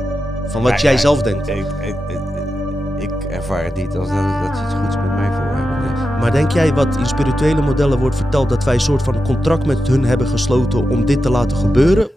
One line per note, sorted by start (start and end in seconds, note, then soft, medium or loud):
0.00 4.05 G1 medium
0.00 4.06 G2 medium
0.00 4.06 D5 medium
4.07 12.02 G1 medium
4.07 12.02 G2 medium
4.07 4.57 D4 loud
4.07 12.02 D5 medium
4.56 5.05 A#3 medium
5.05 5.56 A#3 medium
5.54 6.07 C4 medium
6.05 6.55 A#3 medium
6.53 7.06 C4 medium
7.04 7.80 D4 medium
10.55 12.02 G3 medium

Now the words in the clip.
Van wat Ja, jij ja, zelf denkt. Ik, ik, ik, ik ervaar het niet als dat, dat ze iets goeds met mij voor hebben. Nee. Maar denk jij wat in spirituele modellen wordt verteld... dat wij een soort van contract met hun hebben gesloten om dit te laten gebeuren?